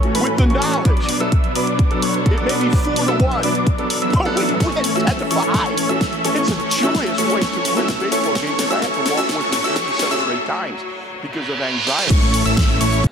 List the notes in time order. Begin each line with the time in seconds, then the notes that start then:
Already playing: A2 E3 A3 C#4 A4 C#5 C#6
0.03 E3 A3 C#4 F#4, closed hi-hat
0.15 E3 A3 C#4 A4 B4 B5, open hi-hat
0.27 closed hi-hat
0.38 E3 A3 C#4 F#4, kick, closed hi-hat
0.50 E3 A3 C#4 A4 C#5 C#6, closed hi-hat
0.62 open hi-hat
0.73 closed hi-hat
0.85 B2 F#3 B3 D4 B4 D5 D6, kick, closed hi-hat
0.97 closed hi-hat
1.09 open hi-hat
1.20 F#3 B3 D4 A4 B4 E5 E6, closed hi-hat
1.32 kick, closed hi-hat
1.44 closed hi-hat
1.55 F#3 B3 D4 B4 D5 D6, open hi-hat
1.67 closed hi-hat
1.79 kick, closed hi-hat
1.90 F#3 B3 D4 A4, closed hi-hat
2.02 F#3 B3 D4 B4 C#5 C#6, open hi-hat
2.14 closed hi-hat
2.25 F#3 B3 D4 A4, kick, closed hi-hat
2.38 F#3 B3 D4 B4 D5 D6, closed hi-hat
2.49 open hi-hat
2.61 closed hi-hat
2.72 E3 F#3 B3 D4 B4 D5 D6, kick, closed hi-hat
2.85 closed hi-hat
2.96 open hi-hat
3.07 F#3 B3 D4 A4 B4 E5 E6, closed hi-hat
3.20 kick, closed hi-hat
3.31 closed hi-hat
3.43 F#3 B3 D4 B4 D5 D6, open hi-hat
3.55 closed hi-hat
3.67 kick, closed hi-hat
3.78 F#3 B3 D4 A4, closed hi-hat
3.90 open hi-hat
4.02 F#3 B3 D4 B4 E5 E6, closed hi-hat
4.13 kick, closed hi-hat
4.25 F#3 B3 D4 A4 B4 F#5 F#6, closed hi-hat
4.37 F#3 B3 D4 B4 E5 E6, open hi-hat
4.49 closed hi-hat
4.60 A2 E3 A3 C#4 A4 C#5 C#6, kick, snare, closed hi-hat, riser, shaker
4.72 closed hi-hat, shaker
4.84 open hi-hat, shaker
4.95 E3 A3 C#4 F#4 A4 E5 E6, closed hi-hat, shaker
5.07 kick, snare, closed hi-hat, shaker
5.19 closed hi-hat, shaker
5.30 E3 A3 C#4 A4 C#5 C#6, open hi-hat, shaker
5.42 closed hi-hat, shaker
5.54 E3 A3 C#4 A4 C#5 C#6, kick, snare, closed hi-hat, shaker
5.66 closed hi-hat, shaker
5.78 open hi-hat, shaker
5.89 E3 A3 C#4 F#4 A4 E5 E6, closed hi-hat, shaker
6.01 kick, snare, closed hi-hat, shaker
6.13 closed hi-hat, shaker
6.24 E3 A3 C#4 A4 C#5 C#6, open hi-hat, shaker
6.36 closed hi-hat, shaker
6.47 E3 A3 C#4 A4 C#5 C#6, kick, snare, closed hi-hat, shaker
6.60 closed hi-hat, shaker
6.71 open hi-hat, shaker
6.82 E3 A3 C#4 F#4 A4 E5 E6, closed hi-hat, shaker
6.95 kick, snare, closed hi-hat, shaker
7.06 closed hi-hat, shaker
7.18 E3 A3 C#4 A4 C#5 C#6, open hi-hat, shaker
7.30 closed hi-hat, shaker
7.41 E3 A3 C#4 A4 C#5 C#6, kick, snare, closed hi-hat, shaker
7.53 closed hi-hat, shaker
7.65 open hi-hat, shaker
7.76 E3 A3 C#4 F#4 A4 E5 E6, closed hi-hat, shaker
7.88 kick, snare, closed hi-hat, shaker
8.00 closed hi-hat, shaker
8.11 E3 A3 C#4 A4 C#5 C#6, open hi-hat, shaker
8.24 closed hi-hat, shaker
8.35 D2 A2 E3 F#3 A3 C#4 A4 C#5 C#6, kick, snare, closed hi-hat, shaker
8.47 closed hi-hat, shaker
8.59 snare, open hi-hat, shaker
8.70 E3 A3 C#4 F#4 A4 E5 E6, closed hi-hat, shaker
8.82 E3 A3 C#4 A4 C#5 C#6, kick, snare, closed hi-hat, shaker
8.94 closed hi-hat, shaker
9.06 snare, open hi-hat, shaker
9.17 E3 A3 C#4 F#4 A4 E5 E6, closed hi-hat, shaker
9.29 E3 A3 C#4 A4 C#5 C#6, kick, snare, closed hi-hat, shaker
9.41 closed hi-hat, shaker
9.52 snare, open hi-hat, shaker
9.64 E3 A3 C#4 F#4 A4 E5 E6, closed hi-hat, shaker
9.75 E3 A3 C#4 A4 C#5 C#6, kick, snare, closed hi-hat, shaker
9.88 closed hi-hat, shaker
9.99 snare, open hi-hat, shaker
10.11 E3 A3 C#4 F#4 A4 E5 E6, closed hi-hat, shaker
11.17 reverse cymbal
11.87 snare
11.99 snare
12.10 A1 E3 A3 C#4 E4 A4 C#5 C#6, kick, closed hi-hat, crash, downlifter, shaker
12.22 closed hi-hat, shaker
12.34 open hi-hat, shaker
12.46 A1 E3 A3 C#4 A4 E5 E6, closed hi-hat, shaker
12.57 kick, snare, closed hi-hat, shaker
12.69 closed hi-hat, shaker
12.81 A1 E3 A3 C#4 A4 C#5 C#6, open hi-hat, shaker
12.92 closed hi-hat, shaker